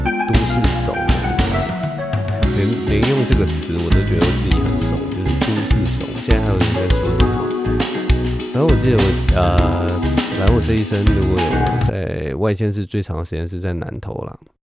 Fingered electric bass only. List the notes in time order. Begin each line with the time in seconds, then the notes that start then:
0.35 B1
0.64 B1
1.09 B1
1.39 F#1
2.43 B1
2.88 C#2
3.32 D#2
3.92 G#1
4.22 B1
4.51 A1
4.81 A1
5.26 C#2
5.71 B1
6.31 A1
6.60 A2
6.90 A1
7.06 A1
7.20 G#1
7.66 A1
8.10 B1
8.69 G#1
8.99 B1
9.29 D2
9.58 C#2
10.03 C#2
10.48 D#2
11.07 C#2
11.52 B1
11.67 B2
11.82 C2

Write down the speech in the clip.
都市怂了，你知道吗？连连用这个词我都觉得我自己很怂，就是都市怂。现在还有人在说这个吗？反正我记得我呃，反正我这一生如果有在外县市最长的时间是在南投啦。